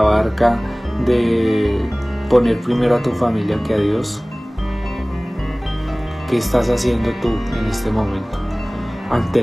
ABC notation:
X:1
M:7/8
L:1/16
Q:1/4=112
K:Dblyd
V:1 name="Vibraphone"
F4 C2 E2 C4 D2 | F4 C2 E2 C4 D2 | E4 C2 E2 C4 D2 | E4 C2 E2 C4 D2 |
F4 C2 E2 C4 D2 |]
V:2 name="Cello" clef=bass
F,2 G,4 A,3 B, C3 B, | A,4 F,2 E,4 F,2 A,2- | A,4 z2 G,4 F,2 E,2 | E,6 G,4 G,2 B,2- |
B,4 z2 A,4 G,2 F,2 |]
V:3 name="Analog synth bass" clef=bass
D,,3 A,,,2 z D,,3 F,,2 z D,,2 | D,,3 A,,,2 z D,,3 F,,2 z E,,2 | A,,,3 E,,2 z A,,,3 C,,2 z A,,,2 | A,,,3 E,,2 z A,,,3 C,,2 z _G,,,2 |
F,,,3 C,,2 z F,,,3 B,,,2 z F,,,2 |]